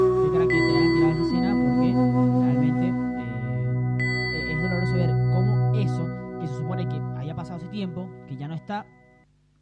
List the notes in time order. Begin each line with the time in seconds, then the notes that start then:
Already playing: B1 B2 F#4 A6
0.50 E4 B6
1.31 B3
4.00 B1 B2 B6